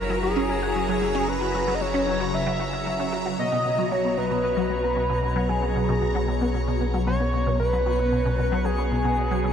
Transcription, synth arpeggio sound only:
0.10 F#3
0.23 F#3
0.36 C#4
0.49 C#4
0.62 F#4
0.76 F#3
0.89 F#3
1.02 F#3
1.15 C#4
1.28 C#4
1.41 F#4
1.54 F#3
1.68 F#3
1.81 F#3
1.94 C#4
2.07 C#4
2.20 F#4
2.33 F#3
2.47 F#3
2.60 F#4
2.73 C#4
2.86 F#3
3.00 C#4
3.13 F#4
3.26 F#4
3.39 B2
3.52 B2
3.65 B2
3.78 F#3
3.92 F#3
4.05 B3
4.18 B2
4.31 B2
4.44 B2
4.57 F#3
4.70 F#3
4.83 B3
4.96 B2
5.10 B2
5.23 B2
5.36 F#3
5.49 F#3
5.62 B3
5.76 B2
5.89 B2
6.02 B2
6.15 F#3
6.28 F#3
6.41 B3
6.54 B2
6.68 B2
6.81 B2
6.94 F#3
7.07 F#3
7.20 B3
7.34 B2
7.47 B2
7.60 B2
7.73 F#3
7.86 F#3
7.99 B3
8.12 B2
8.25 B2
8.39 B2
8.52 F#3
8.65 F#3
8.78 B3
8.92 B2
9.05 B2
9.18 B2
9.31 F#3
9.44 F#3

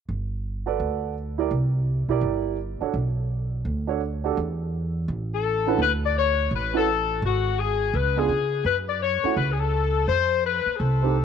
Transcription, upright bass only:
0.09 G1
0.80 D2
1.51 C2
2.08 B1
2.21 G1
2.81 muted upright bass stroke
2.94 B1
3.65 D2
4.37 E2
5.08 A1
5.78 D2
6.51 A1
7.22 G#1
7.94 C#2
8.29 C#3
8.64 F#2
9.24 muted upright bass stroke
9.36 C#2
10.08 F2
10.66 muted upright bass stroke
10.80 C2

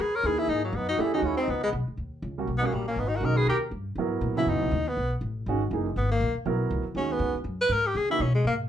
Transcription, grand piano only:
0.25 E3 A#3 D#4 G#4
0.98 E3 A3 D4 G4
1.14 D#3 G#3 C#4 F#4
2.38 G3 A#3 C#4 F#4
2.62 G3 A#3 C#4 F#4
3.22 D#3 G#3 C#4 F#4
3.98 F#3 B3 E4 A#4
4.37 C#3 F#3 B3 E4
5.48 D#3 G#3 C#4 F#4
5.72 E3 A#3 D#4 G#4
6.46 F#3 B3 E4 A#4
6.95 D#3 G#3 C#4 F#4
8.10 E3 A#3 D#4 F#4

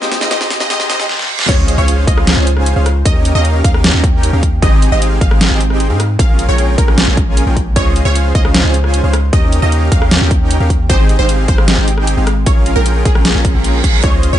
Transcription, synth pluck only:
Already playing: D#5
0.21 D#5
0.31 D#5
0.61 D#5
0.70 D#5
0.89 D#5
1.49 C#5
1.78 C#5
2.08 D#5
3.05 D#5
3.35 D#5
3.65 F5
4.62 D#5
4.92 D#5
5.21 F5
6.19 F5
6.49 C#5
6.78 A#4
7.76 C#5
8.05 C#5
8.35 D#5
9.33 D#5
9.62 D#5
9.92 F5
10.89 C5
11.19 C5
11.48 C5
12.46 C#5
12.76 A#4
13.06 G#4
14.04 C#5
14.33 C#5

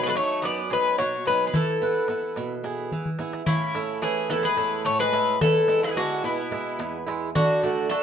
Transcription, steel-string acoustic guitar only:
Already playing: B2 F#3 B3 D#4
0.16 F#3 B3 D#4
0.44 F#2
0.72 F#3 B3 D#4
0.99 B2
1.27 F#3 B3 D#4
1.54 E3
1.82 B3 E4 B4
2.09 B3 E4 B4
2.37 B2
2.64 B3 E4 G#4
2.92 E3
3.19 B3 E4 G#4
3.47 A2
3.75 A3 C#4 E4
4.02 A3 C#4 E4
4.30 E2
4.57 A3 C#4 E4
4.86 A2
5.12 A3 C#4 E4
5.41 E2
5.68 G#3 B3 E4
5.96 G#3 B3 E4
6.24 B2
6.51 G#3 B3 E4
6.79 E2
7.06 G#3 B3 E4
7.35 D3
7.63 A3 D4 F#4
7.90 A3 D4 F#4

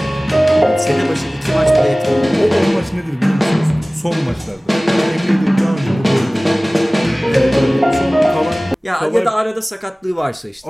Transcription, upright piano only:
Already playing: C#5
0.31 D#4 D#5
0.49 D#4 D#5
0.62 F4 C5 C#5 F5
0.89 C4 C#4 F4 G#4
1.49 D#4 D#5
1.66 D#4 D#5
1.74 E5
1.78 F4 C5 C#5 F5
2.05 C4 C#4 F4 G#4
7.23 A#3 A#4
7.35 C4 C5
7.53 C4 C#4 F4 G#4 C#5
7.82 F4 F5
7.94 C#4 C#5
8.12 D#4 D#5
8.25 F4 F5
8.71 C4 C#4

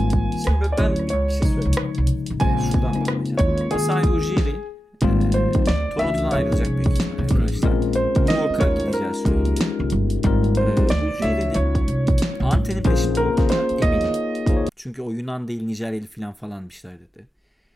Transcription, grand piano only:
Already playing: G#5
0.72 D5
0.77 C#5
1.10 C#5
2.40 G#5
3.37 C#5
3.71 G#4
5.34 C5
5.67 D5
5.99 E5
6.32 C#5
7.95 C5
8.28 D#5
8.60 C#5
8.88 C5
8.93 A#4
10.57 C5
10.90 D5
11.22 E5
11.55 C#5
13.17 A#4
13.50 C5
13.82 D#5

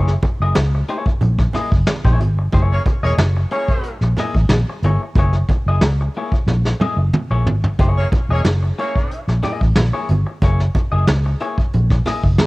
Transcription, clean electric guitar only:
Already playing: A#3 E4 G#4 C#5
0.25 muted clean electric guitar stroke
0.42 A#3 E4 G#4 D#5
0.57 muted clean electric guitar stroke
0.75 muted clean electric guitar stroke
0.89 A#3 E4 G#4 C#5
1.07 muted clean electric guitar stroke
1.22 muted clean electric guitar stroke
1.39 muted clean electric guitar stroke
1.55 A#3 E4 G#4 D#5
1.72 muted clean electric guitar stroke
1.88 muted clean electric guitar stroke
2.05 A#3 E4 G#4 C#5
2.20 muted clean electric guitar stroke
2.39 muted clean electric guitar stroke
2.53 A#3 E4 G#4 C#5
2.87 muted clean electric guitar stroke
3.03 A#3 E4 G#4 D#5
3.20 muted clean electric guitar stroke
3.37 muted clean electric guitar stroke
3.52 A#3 E4 G#4 C#5
3.70 muted clean electric guitar stroke
4.03 muted clean electric guitar stroke
4.19 A#3 E4 G#4 D#5
4.37 muted clean electric guitar stroke
4.69 muted clean electric guitar stroke
4.84 A#3 E4 G#4 C#5
5.03 muted clean electric guitar stroke
5.18 A#3 E4 G#4 C#5
5.50 muted clean electric guitar stroke
5.68 A#3 E4 G#4 D#5
5.84 muted clean electric guitar stroke
6.01 muted clean electric guitar stroke
6.17 A#3 E4 G#4 C#5
6.34 muted clean electric guitar stroke
6.67 muted clean electric guitar stroke
6.81 A#3 E4 G#4 D#5
6.99 muted clean electric guitar stroke
7.14 muted clean electric guitar stroke
7.31 A#3 E4 G#4 C#5
7.48 muted clean electric guitar stroke
7.64 muted clean electric guitar stroke
7.80 A#3 E4 G#4 C#5
8.13 muted clean electric guitar stroke
8.31 A#3 E4 G#4 D#5
8.46 muted clean electric guitar stroke
8.63 muted clean electric guitar stroke
8.79 A#3 E4 G#4 C#5
8.96 muted clean electric guitar stroke
9.29 muted clean electric guitar stroke
9.43 A#3 E4 G#4 D#5
9.61 muted clean electric guitar stroke
9.77 muted clean electric guitar stroke
9.93 A#3 E4 G#4 C#5
10.10 muted clean electric guitar stroke
10.26 muted clean electric guitar stroke
10.43 A#3 E4 G#4 C#5
10.75 muted clean electric guitar stroke
10.92 A#3 E4 G#4 D#5
11.26 muted clean electric guitar stroke
11.41 A#3 E4 G#4 C#5
11.58 muted clean electric guitar stroke
11.91 muted clean electric guitar stroke
12.06 A#3 E4 G#4 D#5
12.24 muted clean electric guitar stroke
12.38 muted clean electric guitar stroke

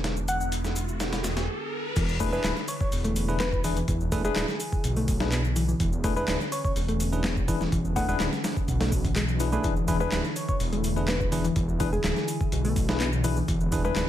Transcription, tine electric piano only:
Already playing: D4 E4 G#4 B4
2.20 D4 E4 G#4 B4
2.33 D4 E4 G#4 B4
3.29 D4 E4 G#4 B4
3.64 D4 E4 G#4 B4
4.12 D4 E4 G#4 B4
4.24 D4 E4 G#4 B4
5.20 D4 E4 G#4 B4
6.04 D4 E4 G#4 B4
6.16 D4 E4 G#4 B4
7.12 D4 E4 G#4 B4
7.48 D4 E4 G#4 B4
7.96 D4 E4 G#4 B4
8.09 D4 E4 G#4 B4
9.40 D4 E4 G#4 B4
9.52 D4 E4 G#4 B4
9.88 D4 E4 G#4 B4
10.00 D4 E4 G#4 B4
10.96 D4 E4 G#4 B4
11.32 D4 E4 G#4 B4
11.80 D4 E4 G#4 B4
12.89 D4 E4 G#4 B4
13.24 D4 E4 G#4 B4
13.72 D4 E4 G#4 B4
13.85 D4 E4 G#4 B4

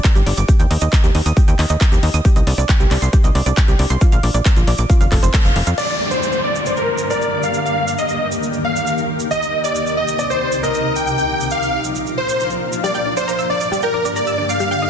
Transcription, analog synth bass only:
0.16 G1
0.27 G1
0.38 G1
0.60 D#2
0.71 D#2
0.82 D#2
1.04 D#2
1.15 D#2
1.26 D#2
1.48 D#2
1.59 D#2
1.70 D#2
1.92 D#2
2.03 D#2
2.14 D#2
2.36 C2
2.47 C2
2.58 C2
2.80 C2
2.91 C2
3.02 C2
3.24 C2
3.35 C2
3.46 C2
3.68 C2
3.79 C2
3.90 C2
4.12 A#1
4.23 A#1
4.34 A#1
4.57 A#1
4.67 A#1
4.79 A#1
5.01 F1
5.12 F1
5.23 F1
5.45 F1
5.56 F1
5.67 F2

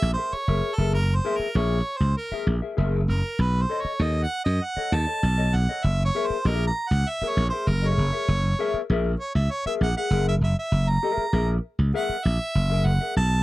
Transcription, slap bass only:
0.02 A#1
0.33 muted slap bass stroke
0.48 F#1
0.78 F#1
0.93 F#1
1.39 muted slap bass stroke
1.55 A#1
2.00 C#2
2.31 muted slap bass stroke
2.47 A#1
2.78 F#1
3.08 F#1
3.39 B1
3.85 muted slap bass stroke
3.99 D#2
4.46 F#2
4.77 muted slap bass stroke
4.92 D#2
5.23 B1
5.54 B1
5.84 F#1
6.30 muted slap bass stroke
6.45 A#1
6.91 C#2
7.21 muted slap bass stroke
7.37 A#1
7.67 F#1
7.98 F#1
8.28 F#1
8.74 muted slap bass stroke
8.90 A#1
9.35 C#2
9.66 muted slap bass stroke
9.81 A#1
10.10 F#1
10.41 F#1
10.72 F#1
11.17 muted slap bass stroke
11.33 A#1
11.79 C#2
12.09 muted slap bass stroke
12.25 A#1
12.55 F#1
12.85 F#1
13.16 B1

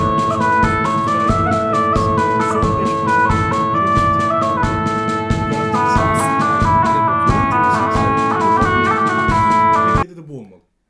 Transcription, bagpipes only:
Already playing: A2 A3 C#5
0.31 E5
0.35 C#5
0.40 B4
0.64 A4
0.85 C#5
1.08 D5
1.29 E5
1.46 F#5
1.51 E5
1.73 D5
1.93 C#5 E5
2.17 B4
2.40 A4
2.51 D5 E5
2.63 C#5
3.07 B4
3.25 C#5
3.30 A4
3.52 C#5
3.74 D5
4.30 E5
4.42 C#5
4.57 B4
4.63 A4
5.75 B3
5.98 A3
6.20 C#4
6.42 D4
6.65 E4
6.83 E4 F#4
7.08 D4
7.30 C#4
7.51 B3
7.74 A3
7.79 G3
7.86 A3
7.96 C#4
8.32 F#4 A4
8.41 E4
8.57 G4
8.65 F#4
8.86 G4
8.91 A4
8.97 G4
9.09 F#4
9.32 E4
9.76 D4
9.97 C#4

